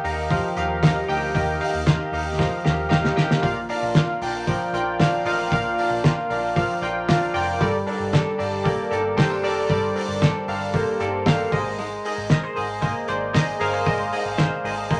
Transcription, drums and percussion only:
0.05 hi-hat pedal medium
0.05 open hi-hat medium
0.31 kick loud
0.31 hi-hat pedal medium
0.31 open hi-hat medium
0.57 hi-hat pedal medium
0.57 open hi-hat medium
0.83 kick loud
0.83 snare loud
0.83 hi-hat pedal medium
0.83 open hi-hat medium
1.09 hi-hat pedal medium
1.09 open hi-hat medium
1.35 kick loud
1.35 hi-hat pedal medium
1.35 open hi-hat medium
1.61 hi-hat pedal medium
1.61 open hi-hat medium
1.86 kick loud
1.86 snare loud
1.86 hi-hat pedal medium
1.86 open hi-hat medium
2.13 hi-hat pedal medium
2.13 open hi-hat medium
2.39 kick loud
2.39 snare medium
2.65 snare medium
2.91 kick loud
2.91 snare loud
3.05 snare medium
3.17 snare medium
3.31 snare loud
3.43 kick loud
3.43 hi-hat pedal medium
3.43 open hi-hat medium
3.69 hi-hat pedal medium
3.69 open hi-hat medium
3.94 kick loud
3.94 snare loud
3.94 hi-hat pedal medium
3.94 open hi-hat medium
4.21 hi-hat pedal medium
4.21 open hi-hat medium
4.47 kick loud
4.47 hi-hat pedal medium
4.47 open hi-hat medium
4.74 hi-hat pedal medium
4.74 open hi-hat medium
5.00 kick loud
5.00 snare loud
5.00 hi-hat pedal medium
5.00 open hi-hat loud
5.25 hi-hat pedal medium
5.25 open hi-hat medium
5.52 kick loud
5.52 hi-hat pedal medium
5.52 open hi-hat medium
5.78 hi-hat pedal medium
5.78 open hi-hat medium
6.04 kick loud
6.04 snare loud
6.04 hi-hat pedal medium
6.04 open hi-hat medium
6.30 hi-hat pedal medium
6.30 open hi-hat medium
6.56 kick loud
6.56 hi-hat pedal medium
6.56 open hi-hat medium
6.83 hi-hat pedal medium
6.83 open hi-hat medium
7.08 kick loud
7.08 snare loud
7.08 hi-hat pedal medium
7.08 open hi-hat medium
7.34 hi-hat pedal medium
7.34 open hi-hat medium
7.61 kick loud
7.61 hi-hat pedal medium
7.61 open hi-hat medium
7.87 hi-hat pedal medium
7.87 open hi-hat medium
8.13 kick loud
8.13 snare loud
8.13 hi-hat pedal medium
8.13 open hi-hat medium
8.40 hi-hat pedal medium
8.40 open hi-hat medium
8.65 kick loud
8.65 hi-hat pedal medium
8.65 open hi-hat medium
8.92 hi-hat pedal medium
8.92 open hi-hat medium
9.18 kick loud
9.18 snare loud
9.18 hi-hat pedal medium
9.18 open hi-hat medium
9.44 hi-hat pedal medium
9.44 open hi-hat medium
9.70 kick loud
9.70 hi-hat pedal medium
9.70 open hi-hat medium
9.96 hi-hat pedal medium
9.96 open hi-hat medium
10.22 kick loud
10.22 snare loud
10.22 hi-hat pedal medium
10.22 open hi-hat medium
10.48 hi-hat pedal medium
10.48 open hi-hat medium
10.74 kick loud
10.74 hi-hat pedal medium
10.74 open hi-hat medium
11.00 hi-hat pedal medium
11.00 open hi-hat medium
11.26 kick loud
11.26 snare loud
11.26 hi-hat pedal medium
11.26 open hi-hat medium
11.52 kick loud
11.52 hi-hat pedal medium
11.52 open hi-hat medium
11.78 hi-hat pedal medium
11.78 open hi-hat medium
12.04 hi-hat pedal medium
12.04 open hi-hat medium
12.29 kick loud
12.29 snare loud
12.29 hi-hat pedal medium
12.29 open hi-hat medium
12.56 hi-hat pedal medium
12.56 open hi-hat medium
12.82 kick loud
12.82 hi-hat pedal medium
12.82 open hi-hat medium
13.08 hi-hat pedal medium
13.08 open hi-hat medium
13.34 kick loud
13.34 snare loud
13.34 hi-hat pedal medium
13.34 open hi-hat medium
13.60 hi-hat pedal medium
13.60 open hi-hat medium
13.87 kick loud
13.87 hi-hat pedal medium
13.87 open hi-hat medium
14.12 hi-hat pedal medium
14.12 open hi-hat medium
14.38 kick loud
14.38 snare loud
14.38 hi-hat pedal medium
14.38 open hi-hat medium
14.65 hi-hat pedal medium
14.65 open hi-hat medium
14.91 kick loud
14.91 hi-hat pedal medium
14.91 open hi-hat medium

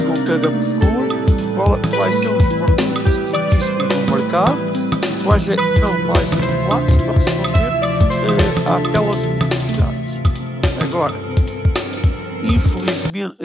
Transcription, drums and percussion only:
0.16 closed hi-hat medium
0.26 closed hi-hat soft
0.44 high woodblock medium
0.82 kick loud
0.82 closed hi-hat medium
1.10 high woodblock medium
1.28 kick loud
1.28 closed hi-hat medium
1.38 open hi-hat medium
1.66 kick medium
1.84 mid tom medium
1.84 open hi-hat soft
1.84 high woodblock soft
1.91 closed hi-hat medium
1.91 open hi-hat medium
1.94 open hi-hat medium
2.00 open hi-hat medium
2.04 open hi-hat medium
2.22 open hi-hat medium
2.22 high woodblock medium
2.40 kick loud
2.40 closed hi-hat medium
2.50 closed hi-hat soft
2.68 kick loud
2.78 snare loud
2.96 closed hi-hat medium
2.96 high woodblock medium
3.06 kick loud
3.06 closed hi-hat medium
3.34 high woodblock medium
3.52 kick loud
3.52 closed hi-hat medium
3.63 open hi-hat medium
3.80 high woodblock medium
3.90 snare loud
4.08 mid tom medium
4.08 open hi-hat medium
4.08 high woodblock soft
4.19 closed hi-hat soft
4.47 mid tom loud
4.47 high woodblock medium
4.75 closed hi-hat medium
4.92 mid tom medium
4.92 high woodblock medium
5.03 snare loud
5.20 closed hi-hat medium
5.31 kick loud
5.31 closed hi-hat medium
5.59 high woodblock medium
5.76 kick loud
5.76 closed hi-hat medium
5.87 open hi-hat medium
6.15 kick medium
6.15 snare loud
6.32 mid tom medium
6.32 open hi-hat medium
6.32 high woodblock soft
6.39 closed hi-hat soft
6.39 mid tom medium
6.43 mid tom soft
6.49 mid tom soft
6.52 mid tom soft
6.71 open hi-hat medium
6.71 high woodblock medium
6.88 kick loud
6.88 closed hi-hat medium
6.91 kick medium
6.94 kick medium
6.96 kick medium
6.96 closed hi-hat medium
7.16 kick loud
7.27 snare loud
7.44 closed hi-hat medium
7.44 high woodblock medium
7.55 kick loud
7.55 closed hi-hat medium
7.83 high woodblock medium
8.01 kick loud
8.01 closed hi-hat medium
8.11 open hi-hat medium
8.29 high woodblock medium
8.39 kick medium
8.39 snare loud
8.57 mid tom medium
8.57 open hi-hat medium
8.57 high woodblock soft
8.67 closed hi-hat medium
8.85 high woodblock medium
8.95 mid tom loud
9.13 closed hi-hat medium
9.23 closed hi-hat medium
9.41 mid tom medium
9.41 high woodblock medium
9.51 snare loud
9.51 closed hi-hat medium
9.60 closed hi-hat medium
9.69 closed hi-hat medium
9.74 closed hi-hat medium
9.79 kick loud
9.79 closed hi-hat medium
10.25 kick loud
10.25 closed hi-hat medium
10.25 high woodblock medium
10.36 closed hi-hat medium
10.63 kick medium
10.63 snare loud
10.81 closed hi-hat medium
10.81 mid tom medium
10.81 high woodblock medium
10.92 closed hi-hat medium
11.09 high woodblock soft
11.37 kick loud
11.37 closed hi-hat medium
11.48 closed hi-hat medium
11.65 kick loud
11.76 snare loud
11.76 high woodblock medium
11.93 closed hi-hat medium
12.04 kick loud
12.04 closed hi-hat medium
12.49 kick medium
12.49 high woodblock medium
12.56 kick medium
12.56 closed hi-hat soft
12.64 kick medium
12.64 closed hi-hat soft
12.68 closed hi-hat soft
12.73 closed hi-hat soft
12.77 closed hi-hat soft
12.80 closed hi-hat soft
12.83 closed hi-hat soft
12.85 snare loud
12.85 closed hi-hat soft
13.05 closed hi-hat medium
13.05 mid tom medium

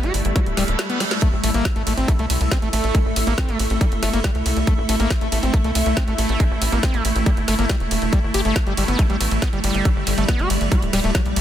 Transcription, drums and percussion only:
0.03 closed hi-hat soft
0.14 open hi-hat loud
0.25 closed hi-hat medium
0.36 kick loud
0.36 closed hi-hat medium
0.46 closed hi-hat soft
0.57 snare soft
0.57 open hi-hat loud
0.68 closed hi-hat medium
0.79 snare loud
0.79 closed hi-hat medium
0.90 closed hi-hat soft
1.00 snare medium
1.00 open hi-hat medium
1.11 snare medium
1.11 closed hi-hat medium
1.22 kick loud
1.22 closed hi-hat medium
1.22 ride medium
1.44 open hi-hat loud
1.44 ride medium
1.54 closed hi-hat medium
1.65 kick loud
1.65 snare loud
1.65 closed hi-hat medium
1.76 closed hi-hat soft
1.87 open hi-hat loud
1.87 ride medium
1.98 closed hi-hat medium
2.08 kick loud
2.08 closed hi-hat medium
2.08 ride medium
2.19 closed hi-hat soft
2.30 open hi-hat loud
2.30 ride medium
2.41 closed hi-hat medium
2.51 kick loud
2.51 snare loud
2.51 closed hi-hat medium
2.62 closed hi-hat soft
2.73 open hi-hat loud
2.73 ride medium
2.84 closed hi-hat medium
2.95 kick loud
2.95 closed hi-hat medium
2.95 ride medium
3.16 open hi-hat loud
3.16 ride medium
3.27 closed hi-hat medium
3.38 kick loud
3.38 snare loud
3.38 closed hi-hat medium
3.38 ride medium
3.49 closed hi-hat soft
3.59 open hi-hat loud
3.59 ride medium
3.70 closed hi-hat medium
3.81 kick loud
3.81 closed hi-hat medium
3.81 ride medium
3.92 closed hi-hat soft
4.03 snare soft
4.03 open hi-hat loud
4.03 ride medium
4.13 closed hi-hat medium
4.24 kick loud
4.24 snare loud
4.24 closed hi-hat medium
4.24 ride medium
4.35 closed hi-hat soft
4.46 open hi-hat loud
4.46 ride medium
4.57 closed hi-hat medium
4.67 kick loud
4.67 closed hi-hat medium
4.67 ride medium
4.89 open hi-hat loud
4.89 ride medium
5.00 closed hi-hat medium
5.10 kick loud
5.10 snare loud
5.10 closed hi-hat medium
5.10 ride medium
5.21 closed hi-hat soft
5.32 open hi-hat loud
5.32 ride medium
5.43 closed hi-hat medium
5.54 kick loud
5.54 closed hi-hat medium
5.54 ride medium
5.64 closed hi-hat soft
5.75 open hi-hat loud
5.75 ride medium
5.86 closed hi-hat medium
5.97 kick loud
5.97 snare loud
5.97 closed hi-hat medium
6.08 closed hi-hat soft
6.18 open hi-hat loud
6.18 ride medium
6.29 closed hi-hat medium
6.40 kick loud
6.40 closed hi-hat medium
6.40 ride medium
6.62 open hi-hat loud
6.62 ride medium
6.72 closed hi-hat medium
6.83 kick loud
6.83 snare loud
6.83 closed hi-hat medium
6.83 ride medium
6.94 closed hi-hat soft
7.05 open hi-hat loud
7.05 ride medium
7.16 closed hi-hat medium
7.26 kick loud
7.26 closed hi-hat medium
7.26 ride medium
7.37 closed hi-hat soft
7.48 snare soft
7.48 open hi-hat loud
7.48 ride medium
7.59 closed hi-hat medium
7.69 kick loud
7.69 snare loud
7.69 closed hi-hat medium
7.80 closed hi-hat soft
7.91 open hi-hat loud
7.91 ride medium
8.02 closed hi-hat medium
8.13 kick loud
8.13 closed hi-hat medium
8.13 ride medium
8.34 open hi-hat loud
8.34 ride medium
8.45 closed hi-hat soft
8.56 kick loud
8.56 snare loud
8.56 closed hi-hat medium
8.56 ride medium
8.67 closed hi-hat soft
8.77 open hi-hat loud
8.77 ride medium
8.88 closed hi-hat medium
8.99 kick loud
8.99 closed hi-hat medium
8.99 ride medium
9.10 closed hi-hat soft
9.21 open hi-hat loud
9.21 ride medium
9.31 closed hi-hat medium
9.42 kick loud
9.42 snare loud
9.42 closed hi-hat medium
9.42 ride medium
9.53 closed hi-hat soft
9.64 open hi-hat loud
9.64 ride medium
9.75 closed hi-hat soft
9.85 kick loud
9.85 closed hi-hat medium
9.85 ride medium
10.07 open hi-hat loud
10.07 ride medium
10.18 closed hi-hat medium
10.28 kick loud
10.28 snare loud
10.28 closed hi-hat medium
10.28 ride medium
10.39 closed hi-hat soft
10.50 open hi-hat medium
10.50 ride medium
10.61 closed hi-hat medium
10.72 kick loud
10.72 closed hi-hat medium
10.72 ride medium
10.82 closed hi-hat soft
10.93 snare soft
10.93 open hi-hat loud
10.93 ride medium
11.04 closed hi-hat soft
11.15 kick loud
11.15 snare loud
11.15 closed hi-hat medium
11.15 ride medium
11.26 closed hi-hat soft
11.36 open hi-hat medium
11.36 ride medium

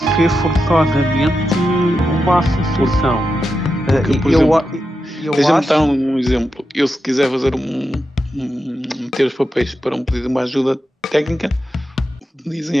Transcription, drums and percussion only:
0.32 floor tom medium
0.55 kick loud
0.55 floor tom loud
1.27 floor tom medium
1.52 snare loud
1.99 floor tom medium
2.46 kick medium
2.46 floor tom medium
2.93 kick medium
3.43 snare medium
3.66 high tom medium
3.89 mid tom medium
4.13 floor tom medium
4.37 kick loud
4.37 floor tom medium
5.33 cross-stick medium
5.80 floor tom medium
6.27 kick medium
6.27 floor tom medium
7.23 cross-stick medium
7.46 floor tom soft
7.94 floor tom medium
8.18 kick medium
8.18 floor tom medium
9.13 cross-stick medium
9.61 floor tom medium
10.08 kick medium
10.08 floor tom medium
11.04 cross-stick medium
11.27 floor tom soft
11.51 kick medium
11.74 floor tom medium
11.98 kick loud
11.98 floor tom medium

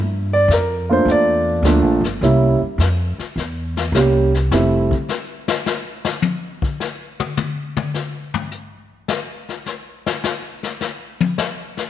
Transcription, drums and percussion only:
0.50 snare medium
0.50 hi-hat pedal medium
1.08 brush sweep soft
1.08 snare soft
1.64 snare medium
1.64 hi-hat pedal medium
2.04 snare soft
2.22 brush sweep soft
2.22 snare soft
2.79 snare medium
2.79 hi-hat pedal medium
3.19 snare soft
3.38 brush sweep soft
3.38 snare soft
3.77 snare soft
3.94 snare medium
3.94 hi-hat pedal medium
4.34 snare soft
4.52 snare medium
4.91 kick medium
5.08 snare soft
5.08 hi-hat pedal soft
5.48 snare medium
5.66 snare medium
6.05 snare medium
6.22 hi-hat pedal medium
6.22 high tom medium
6.62 kick medium
6.80 snare soft
7.20 mid tom medium
7.37 hi-hat pedal medium
7.37 mid tom medium
7.77 mid tom medium
7.94 snare soft
8.34 floor tom medium
8.51 hi-hat pedal medium
9.08 snare medium
9.49 snare soft
9.66 snare soft
9.66 hi-hat pedal medium
10.06 snare medium
10.24 snare medium
10.63 snare soft
10.80 snare soft
10.80 hi-hat pedal medium
11.21 high tom medium
11.38 snare medium
11.77 snare soft

